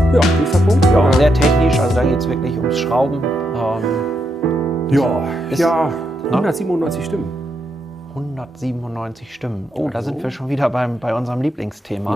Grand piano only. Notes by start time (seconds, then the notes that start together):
Already playing: E3 B3 E4 F#4 G4 E5
0.23 B3 E4 F#4 G4 E5
0.82 B3 E4 F#4 G4 F#5
1.43 B3 E4 F#4 G4 E5
2.02 E2 E3 B3 E4 G4 D5
2.63 B3 E4 G4 B4
3.23 B3 E4 G4 D5
3.83 B3 E4 G4 B4
4.43 E2 E3 B3 E4 G4 A4
5.02 B3 E4 G4 E5
5.63 B3 E4 G4 E5
6.23 B3 E4 G4 A4
6.82 E2 B3 E4 G4 D5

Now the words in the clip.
Ja, nächster Punkt? Ja, oder? sehr technisch, also da geht es wirklich ums Schrauben. Ähm, ja, ja, 197 na? Stimmen. 197 Stimmen. Oh, also, da sind wir schon wieder beim, bei unserem Lieblingsthema.